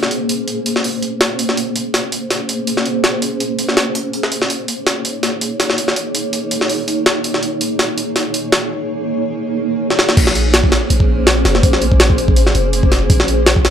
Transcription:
Already playing: A#3 C#4 G#4 C5
0.03 snare
0.11 open hi-hat
0.29 open hi-hat
0.48 open hi-hat
0.66 open hi-hat
0.76 snare
0.84 open hi-hat
1.03 open hi-hat
1.21 snare, open hi-hat
1.39 A#3 C#4 G#4 C5, open hi-hat
1.49 snare
1.57 open hi-hat
1.76 open hi-hat
1.94 snare, open hi-hat
2.12 open hi-hat
2.31 snare, open hi-hat
2.49 open hi-hat
2.67 open hi-hat
2.77 snare
2.86 open hi-hat
3.04 snare, open hi-hat
3.22 open hi-hat
3.40 open hi-hat
3.59 open hi-hat
3.69 snare
3.77 snare, open hi-hat
3.95 open hi-hat
4.13 open hi-hat
4.23 snare
4.31 A#3 D#4 G#4 C#5, open hi-hat
4.42 snare
4.50 open hi-hat
4.68 open hi-hat
4.87 snare, open hi-hat
5.05 open hi-hat
5.23 snare, open hi-hat
5.41 open hi-hat
5.60 snare, open hi-hat
5.70 snare
5.78 open hi-hat
5.88 snare
5.96 open hi-hat
6.15 open hi-hat
6.33 open hi-hat
6.51 open hi-hat
6.61 snare
6.69 open hi-hat
6.88 open hi-hat
7.06 snare, open hi-hat
7.24 A#3 D#4 G#4 C#5, open hi-hat
7.34 snare
7.43 open hi-hat
7.61 open hi-hat
7.79 snare, open hi-hat
7.98 open hi-hat
8.16 snare, open hi-hat
8.34 open hi-hat
8.52 snare, open hi-hat
9.90 snare
9.99 snare
10.09 snare
10.17 A#1, kick, open hi-hat, crash
10.27 snare
10.35 open hi-hat
10.54 snare, open hi-hat
10.64 kick
10.72 snare, open hi-hat
10.90 A#1, open hi-hat
11.00 kick
11.27 snare, open hi-hat
11.45 F1, snare, open hi-hat
11.55 snare
11.63 A#1, kick, open hi-hat
11.73 snare
11.82 open hi-hat
11.92 kick
12.00 snare, open hi-hat
12.10 kick
12.18 open hi-hat
12.28 kick
12.36 G#1, open hi-hat
12.47 snare
12.55 F1, open hi-hat
12.73 open hi-hat
12.83 kick
12.92 snare, open hi-hat
13.10 A#1, kick, open hi-hat
13.20 snare
13.28 open hi-hat
13.46 snare, open hi-hat
13.56 kick
13.65 snare, open hi-hat

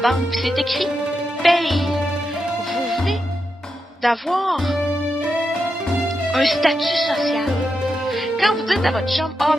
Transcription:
Already playing: A#3 A#4
0.10 riq, darbuka dum
0.43 C4 C5, riq
0.74 D4 D5, riq, darbuka tek
0.84 D4
0.90 D4
0.99 D4
1.06 D4, darbuka ka
1.13 D4
1.19 D4
1.29 D4
1.39 E4 E5, riq, darbuka tek
1.65 E5
1.70 D4 D5, riq, darbuka dum
1.79 D4
1.87 D4
1.93 D4
2.02 D4
2.09 D4
2.16 D4
2.23 D4
2.33 F4 F5, riq, darbuka ka
2.40 E4
2.48 F4
2.67 riq, darbuka tek
2.98 riq, darbuka dum
3.31 riq
3.63 riq, darbuka tek
3.95 darbuka ka
4.27 riq, darbuka tek
4.58 D4 D5, riq, darbuka dum
5.22 E4 E5, riq, darbuka ka
5.54 F4 F5, riq, darbuka tek
5.80 G4
5.86 F4 F5, riq, darbuka dum
6.20 E5, riq
6.51 D4 D5, riq, darbuka tek
6.83 E4 E5, darbuka ka
7.14 D4 D5, riq, darbuka tek
7.47 C4 C5, riq, darbuka dum
7.53 A#4
7.60 C4 C5
7.79 C4 C5, riq
7.88 D4
7.94 C4
8.11 A#3 A#4, riq, darbuka ka
8.42 A3 A4, riq, darbuka tek
8.75 C4 C5, riq, darbuka dum
9.07 riq, darbuka ka
9.39 D4 D5, riq, darbuka tek

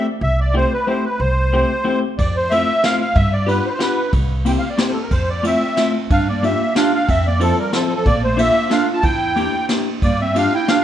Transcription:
0.21 C2 E5
0.40 D5
0.54 A3 C4 E4 G4 C5
0.73 B4
0.87 A3 C4 E4 G4 C5
1.05 B4
1.20 C2 C5
1.53 A3 C4 E4 G4
1.84 A3 C4 E4 G4
2.18 F2 D5, kick, ride
2.36 C5
2.50 A3 C4 E4 F4 E5, ride
2.84 A3 C4 E4 F4 F5, snare, ride
3.01 F5
3.15 G2 E5, kick, ride
3.33 D5
3.47 B3 D4 F4 G4 B4, ride
3.66 B4 C5
3.73 C5
3.79 B3 D4 F4 G4 B4, snare, ride
4.13 C2, kick, ride
4.45 A#3 C4 E4 G4 G5, ride
4.59 F5
4.70 D5
4.78 A#3 C4 E4 G4 C5, snare, ride
4.82 D5
4.87 A4 C5
5.03 A#4
5.11 F2 C5, kick, ride
5.30 D5
5.43 A3 C4 E4 F4 E5, ride
5.77 A3 C4 E4 F4, snare, ride
6.10 G2 D4 F5, kick, ride
6.29 A#3 D5
6.43 A#3 D4 F4 G4 E5, ride
6.75 A#3 D4 F4 G4 F5, snare, ride
6.94 D4 F5
7.08 F2 C4 E5, kick, ride
7.26 A#3 D5
7.40 F3 C4 E4 F4 A4, ride
7.58 G3 A#4
7.73 F3 C4 E4 F4 A4, snare, ride
7.84 F3 A4
7.95 F3 A4
8.06 A#1 A#3 D5, kick, ride
8.24 A3 C5
8.37 A#3 D4 F4 A4 E5, ride
8.70 A#3 D4 F4 A4 F5, snare, ride
8.93 F4 A5
9.03 E2 E4 G5, kick, ride
9.36 A#3 D4 E4 G4, ride
9.69 A#3 D4 E4 G4, snare, ride
10.02 G2 A#3 D5, kick, ride
10.21 C4 E5
10.35 A#3 D4 F4 G4 F5, ride
10.54 E4 G5
10.68 A#3 D4 F4 G4 F5, snare, ride

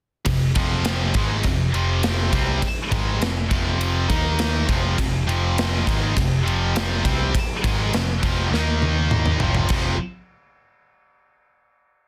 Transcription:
0.26 F1 F2 C3, kick, ride
0.55 F1 F2 C3 F3, kick, ride
0.85 snare, ride
1.14 G#1 G#2 D#3 G#3, kick, ride
1.43 F1 F2 C3, kick, ride
1.74 F1 F2 C3 F3, ride
2.03 snare, ride
2.29 C2 C3, kick, ride
2.34 C3 G3 C4
2.62 kick, ride
2.91 G#1 G#2 D#3 G#3, kick, ride
3.20 F1 F2 C3, snare, ride
3.51 F1 F2 C3 F3, kick, ride
3.81 ride
4.10 D#2 D#3 A#3 D#4, kick, ride
4.39 snare, ride
4.67 F1 F2 C3 F3, kick, ride
4.95 F1 F2 C3, kick, ride
4.99 C3
5.27 F1 F2 C3 F3, ride
5.58 snare, ride
5.86 G#1 G#2 D#3 G#3, kick, ride
6.16 F1 F2 C3, kick, ride
6.46 F1 F2 C3 F3, ride
6.76 snare, ride
7.05 C2 C3 G3 C4, kick, ride
7.35 kick, ride
7.64 G#1 G#2 D#3 G#3, kick, ride
7.93 F1 F2 C3, snare, ride
8.23 F1 F2 C3 F3, kick, ride
8.52 D#2 D#3 A#3 D#4, snare
8.82 high tom
9.11 mid tom
9.26 mid tom
9.40 F1 F2 C3 F3, floor tom
9.55 floor tom
9.69 F1 F2 C3 F3, kick, crash

